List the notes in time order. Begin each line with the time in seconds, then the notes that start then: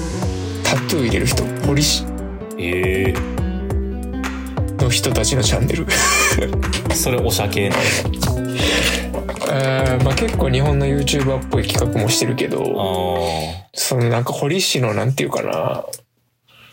Already playing: B1, downlifter
0.11 B2 F#3
0.22 F#2, kick, closed hi-hat
0.44 A3
0.55 closed hi-hat
0.66 B2 B3
0.77 clap
0.88 F#2
0.99 closed hi-hat
1.09 B1, kick
1.20 closed hi-hat
1.31 B2, kick
1.41 C4, closed hi-hat
1.49 closed hi-hat
1.57 closed hi-hat
1.64 B1 D4, kick, closed hi-hat
1.86 B3
1.96 closed hi-hat
2.07 closed hi-hat
2.18 G3, closed hi-hat
2.41 A3
2.51 closed hi-hat
2.72 cross-stick
2.83 F#2, kick, closed hi-hat
2.94 B3, closed hi-hat
3.05 B1, kick
3.16 B1, kick, clap, closed hi-hat
3.38 C2 F#3, kick, closed hi-hat
3.60 G3
3.70 C2, kick, closed hi-hat
3.92 B3
4.03 closed hi-hat
4.13 C4
4.25 clap
4.46 closed hi-hat
4.57 G2, kick
4.68 closed hi-hat
4.79 G2, kick
4.90 D4, closed hi-hat
4.97 closed hi-hat
5.04 closed hi-hat
5.11 C2 E4, kick, closed hi-hat
5.33 G2 C4
5.44 C2, kick, closed hi-hat
5.55 closed hi-hat
5.62 A3, closed hi-hat
5.70 closed hi-hat
5.87 G3
5.99 closed hi-hat
6.20 cross-stick
6.31 C2, kick, closed hi-hat
6.42 closed hi-hat
6.53 C2, kick
6.64 F#3, kick, clap, open hi-hat
6.75 C3
6.85 B1 E3, kick, closed hi-hat
7.06 B2 F#3
7.18 F#2, kick, closed hi-hat
7.39 A3
7.51 closed hi-hat
7.62 B2 B3
7.73 clap
7.83 F#2
7.94 closed hi-hat
8.05 B1, kick
8.16 closed hi-hat
8.27 B2, kick
8.37 C4, closed hi-hat
8.45 closed hi-hat
8.52 closed hi-hat
8.59 B1 D4, kick, closed hi-hat
8.81 B3
8.92 closed hi-hat
9.03 closed hi-hat
9.14 G3, closed hi-hat
9.36 A3
9.47 closed hi-hat
9.68 cross-stick
9.79 F#2, kick, closed hi-hat
9.90 B3, closed hi-hat
10.01 B1, kick
10.12 B1, kick, clap, closed hi-hat
10.33 C2 F#3, kick, closed hi-hat
10.55 G3
10.66 C2, kick, closed hi-hat
10.87 B3
10.99 closed hi-hat
11.09 C4
11.20 clap
11.42 closed hi-hat
11.53 G2, kick
11.64 closed hi-hat
11.75 G2, kick
11.85 D4, closed hi-hat
11.93 closed hi-hat
12.00 closed hi-hat
12.06 E4, closed hi-hat
12.28 C4
12.40 closed hi-hat
12.51 closed hi-hat
12.58 A3, closed hi-hat
12.65 closed hi-hat
12.83 G3
12.94 closed hi-hat
13.16 cross-stick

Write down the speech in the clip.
タトゥー入れる人、堀市ええの人たちのチャンネル。それおしゃ系なの？あーまあ結構日本の YouTuber っぽい企画もしてるけど、あそのなんか堀市のなんていうかな、